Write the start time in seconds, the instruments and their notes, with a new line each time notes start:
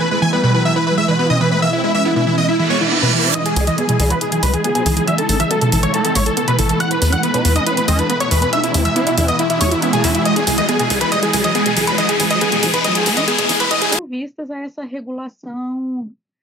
0.00 supersaw synth B4
0.11 synth pluck G#3, supersaw synth B4
0.22 synth pluck E3, supersaw synth G#5
0.33 synth pluck B3, supersaw synth B4
0.44 synth pluck B2, supersaw synth B4
0.54 synth pluck E3, supersaw synth B4
0.65 synth pluck E3, supersaw synth E5
0.76 synth pluck E4, supersaw synth B4
0.87 synth pluck E3, supersaw synth B4
0.98 synth pluck G#3, supersaw synth E5
1.08 synth pluck E3, supersaw synth B4
1.19 synth pluck B3, supersaw synth B4
1.30 synth pluck B2, supersaw synth D#5
1.41 synth pluck E3, supersaw synth B4
1.51 synth pluck E3, supersaw synth B4
1.62 synth pluck E3, supersaw synth E5
1.73 supersaw synth E4
1.84 synth pluck G#3, supersaw synth E4
1.94 synth pluck E3, supersaw synth E5
2.05 synth pluck B3, supersaw synth E4
2.16 synth pluck B2, supersaw synth E4
2.27 synth pluck E3, supersaw synth E4
2.38 synth pluck E3, supersaw synth D#5
2.48 supersaw synth E4, synth pluck E4, reverse cymbal
2.59 synth pluck E3, supersaw synth E4
2.70 synth pluck G#3, supersaw synth C#5
2.81 synth pluck E3, supersaw synth E4
2.92 synth pluck B3, supersaw synth E4
3.02 synth pluck B2, supersaw synth B4
3.13 synth pluck E3, supersaw synth E4
3.24 synth pluck E3, supersaw synth E4
3.35 synth pluck E3, supersaw synth D#5, grand piano D#6, closed hi-hat, riser
3.46 supersaw synth G#4, grand piano G#5, closed hi-hat
3.56 analog synth bass C#2, synth pluck G#3, supersaw synth G#4, grand piano G#5, open hi-hat
3.67 synth pluck E3, supersaw synth D#5, grand piano D#6, closed hi-hat
3.78 synth pluck B3, supersaw synth G#4, grand piano G#5, closed hi-hat
3.89 synth pluck B2, supersaw synth G#4, grand piano G#5, closed hi-hat
4.00 analog synth bass C#2, synth pluck E3, supersaw synth G#4, grand piano G#5, open hi-hat
4.10 synth pluck E3, supersaw synth B4, grand piano B5, closed hi-hat
4.21 synth pluck E4, supersaw synth G#4, grand piano G#5, closed hi-hat
4.32 synth pluck E3, supersaw synth G#4, grand piano G#5, closed hi-hat
4.43 analog synth bass C#2, synth pluck G#3, supersaw synth B4, grand piano B5, open hi-hat
4.53 synth pluck E3, supersaw synth G#4, grand piano G#5, closed hi-hat
4.64 synth pluck B3, supersaw synth G#4, grand piano G#5, closed hi-hat
4.75 synth pluck B2, supersaw synth G#4, grand piano G#5, closed hi-hat
4.86 analog synth bass C#2, synth pluck E3, supersaw synth G#4, grand piano G#5, open hi-hat
4.97 synth pluck E3, supersaw synth G#4, grand piano G#5, closed hi-hat
5.07 synth pluck E3, supersaw synth E5, grand piano E6, closed hi-hat
5.18 supersaw synth A4, grand piano A5, closed hi-hat
5.29 analog synth bass A1, synth pluck A3, supersaw synth A4, grand piano A5, open hi-hat
5.40 synth pluck E3, supersaw synth E5, grand piano E6, closed hi-hat
5.51 synth pluck B3, supersaw synth A4, grand piano A5, closed hi-hat
5.61 synth pluck B2, supersaw synth A4, grand piano A5, closed hi-hat
5.72 analog synth bass A1, synth pluck E3, supersaw synth A4, grand piano A5, open hi-hat
5.83 synth pluck E3, supersaw synth C#5, grand piano C#6, closed hi-hat
5.94 synth pluck E4, supersaw synth A4, grand piano A5, closed hi-hat
6.05 synth pluck E3, supersaw synth A4, grand piano A5, closed hi-hat
6.15 analog synth bass A1, synth pluck A3, supersaw synth C#5, grand piano C#6, open hi-hat
6.26 synth pluck E3, supersaw synth A4, grand piano A5, closed hi-hat
6.37 synth pluck B3, supersaw synth A4, grand piano A5, closed hi-hat
6.48 synth pluck B2, supersaw synth B4, grand piano B5, closed hi-hat
6.59 analog synth bass A1, synth pluck E3, supersaw synth A4, grand piano A5, open hi-hat
6.69 synth pluck E3, supersaw synth A4, grand piano A5, closed hi-hat
6.80 synth pluck E3, supersaw synth F#5, grand piano F#6, closed hi-hat
6.91 supersaw synth B4, grand piano B5, closed hi-hat
7.02 analog synth bass E2, synth pluck G#3, supersaw synth B4, grand piano B5, open hi-hat
7.12 synth pluck E3, supersaw synth F#5, grand piano F#6, closed hi-hat
7.23 synth pluck B3, supersaw synth B4, grand piano B5, closed hi-hat
7.34 synth pluck B2, supersaw synth B4, grand piano B5, closed hi-hat
7.45 analog synth bass E2, synth pluck E3, supersaw synth B4, grand piano B5, open hi-hat
7.56 synth pluck E3, supersaw synth D#5, grand piano D#6, closed hi-hat
7.66 synth pluck E4, supersaw synth B4, grand piano B5, closed hi-hat
7.77 synth pluck E3, supersaw synth B4, grand piano B5, closed hi-hat
7.88 analog synth bass E2, synth pluck G#3, supersaw synth D#5, grand piano D#6, open hi-hat
7.99 synth pluck E3, supersaw synth B4, grand piano B5, closed hi-hat
8.10 synth pluck B3, supersaw synth B4, grand piano B5, closed hi-hat
8.20 synth pluck B2, supersaw synth C#5, grand piano C#6, closed hi-hat
8.31 analog synth bass E2, synth pluck E3, supersaw synth B4, grand piano B5, open hi-hat
8.42 synth pluck E3, supersaw synth B4, grand piano B5, closed hi-hat
8.53 synth pluck E3, supersaw synth E5, grand piano E6, closed hi-hat
8.64 supersaw synth E4, grand piano E5, closed hi-hat
8.74 analog synth bass E2, synth pluck G#3, supersaw synth E4, grand piano E5, open hi-hat
8.85 synth pluck E3, supersaw synth E5, grand piano E6, closed hi-hat
8.96 synth pluck B3, supersaw synth E4, grand piano E5, closed hi-hat
9.07 synth pluck B2, supersaw synth E4, grand piano E5, closed hi-hat
9.18 analog synth bass E2, synth pluck E3, supersaw synth E4, grand piano E5, open hi-hat
9.28 synth pluck E3, supersaw synth D#5, grand piano D#6, closed hi-hat
9.39 synth pluck E4, supersaw synth E4, grand piano E5, closed hi-hat
9.50 synth pluck E3, supersaw synth E4, grand piano E5, closed hi-hat
9.61 analog synth bass E2, synth pluck G#3, supersaw synth C#5, grand piano C#6, open hi-hat
9.71 synth pluck E3, supersaw synth E4, grand piano E5, closed hi-hat
9.82 synth pluck B3, supersaw synth E4, grand piano E5, closed hi-hat
9.93 synth pluck B2, supersaw synth G#4, grand piano G#5, closed hi-hat
10.04 analog synth bass E2, synth pluck E3, supersaw synth E4, grand piano E5, open hi-hat
10.15 synth pluck E3, supersaw synth E4, grand piano E5, closed hi-hat
10.25 synth pluck E3, supersaw synth D#5, grand piano D#6, closed hi-hat
10.36 supersaw synth G#4, grand piano G#5, closed hi-hat
10.47 analog synth bass C#2, synth pluck G#3, supersaw synth G#4, grand piano G#5, open hi-hat
10.58 synth pluck E3, supersaw synth D#5, grand piano D#6, closed hi-hat
10.69 synth pluck B3, supersaw synth G#4, grand piano G#5, closed hi-hat
10.79 synth pluck B2, supersaw synth G#4, grand piano G#5, closed hi-hat
10.90 analog synth bass C#2, synth pluck E3, supersaw synth G#4, grand piano G#5, open hi-hat
11.01 synth pluck E3, supersaw synth B4, grand piano B5, closed hi-hat
11.12 synth pluck E3, supersaw synth D#5, grand piano D#6, closed hi-hat
11.23 supersaw synth G#4, grand piano G#5, closed hi-hat
11.33 analog synth bass C#2, synth pluck G#3, supersaw synth G#4, grand piano G#5, open hi-hat
11.44 synth pluck E3, supersaw synth D#5, grand piano D#6, closed hi-hat
11.55 synth pluck B3, supersaw synth G#4, grand piano G#5, closed hi-hat
11.66 synth pluck B2, supersaw synth G#4, grand piano G#5, closed hi-hat
11.77 analog synth bass C#2, synth pluck E3, supersaw synth G#4, grand piano G#5, open hi-hat
11.87 synth pluck E3, supersaw synth B4, grand piano B5, closed hi-hat
11.98 synth pluck E3, supersaw synth D#5, grand piano D#6, closed hi-hat
12.09 supersaw synth G#4, grand piano G#5, closed hi-hat
12.20 analog synth bass A1, synth pluck G#3, supersaw synth G#4, grand piano G#5, open hi-hat
12.31 synth pluck E3, supersaw synth D#5, grand piano D#6, closed hi-hat
12.41 synth pluck B3, supersaw synth G#4, grand piano G#5, closed hi-hat
12.52 synth pluck B2, supersaw synth G#4, grand piano G#5, closed hi-hat
12.63 analog synth bass A1, synth pluck E3, supersaw synth G#4, grand piano G#5, open hi-hat
12.74 synth pluck E3, supersaw synth B4, grand piano B5, closed hi-hat
12.84 synth pluck E3, supersaw synth D#5, grand piano D#6, closed hi-hat
12.95 supersaw synth G#4, grand piano G#5, closed hi-hat
13.06 analog synth bass A1, synth pluck G#3, supersaw synth G#4, grand piano G#5, open hi-hat
13.17 synth pluck E3, supersaw synth D#5, grand piano D#6, closed hi-hat
13.28 synth pluck B3, supersaw synth G#4, grand piano G#5, closed hi-hat
13.38 synth pluck B2, supersaw synth G#4, grand piano G#5, closed hi-hat
13.49 analog synth bass A1, synth pluck E3, supersaw synth G#4, grand piano G#5, open hi-hat
13.60 synth pluck E3, supersaw synth B4, grand piano B5, closed hi-hat
13.71 synth pluck E3, supersaw synth D#5, grand piano D#6, closed hi-hat
13.82 supersaw synth G#4, grand piano G#5, closed hi-hat
13.92 analog synth bass E2, synth pluck G#3, supersaw synth G#4, grand piano G#5, open hi-hat